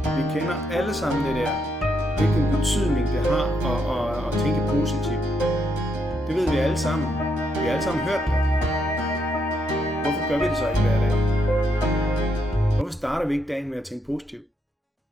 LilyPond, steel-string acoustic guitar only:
\new Staff \with { instrumentName = "Steel-string acoustic guitar" } { \time 6/8 \key ees \dorian \tempo 4. = 56 <ees g bes ees' g'>8 <g bes ees' g'>16 <bes ees' g'>8 <bes ees' g'>16 <ees g bes ees' g'>8 <g bes ees' g'>16 <bes ees' g'>8 <bes ees' g'>16 | <aes, ees f aes c' aes'>8 <f aes c' aes'>16 <f aes c' aes'>8 <f aes c' aes'>16 <aes, ees f aes c' aes'>8 <f aes c' aes'>16 <f aes c' aes'>8 <f aes c' aes'>16 | <aes, ees f aes c' aes'>8 <f aes c' aes'>16 <f aes c' aes'>8 <f aes c' aes'>16 <aes, ees f aes c' aes'>8 <f aes c' aes'>16 <f aes c' aes'>8 <f aes c' aes'>16 | <ees g bes ees' g'>8 <g bes ees' g'>16 <bes ees' g'>8 <bes ees' g'>16 <ees g bes ees' g'>8 <g bes ees' g'>16 <bes ees' g'>8 <bes ees' g'>16 |
<ees g bes ees' g'>8 <g bes ees' g'>16 <bes ees' g'>8 <bes ees' g'>16 <ees g bes ees' g'>8 <g bes ees' g'>16 <bes ees' g'>8 <bes ees' g'>16 | <aes, ees f aes c' f'>8 <f aes c' f'>16 <f aes c' f'>8 <f aes c' f'>16 <aes, ees f aes c' f'>8 <f aes c' f'>16 <f aes c' f'>8 <f aes c' f'>16 | }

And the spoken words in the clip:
Vi kender alle sammen det der, hvilken betydning det har at, at, at tænke positivt. Det ved vi alle sammen. Vi har alle sammen hørt det. Hvorfor gør vi det så ikke hver dag? Hvorfor starter vi ikke dagen med at tænke positivt?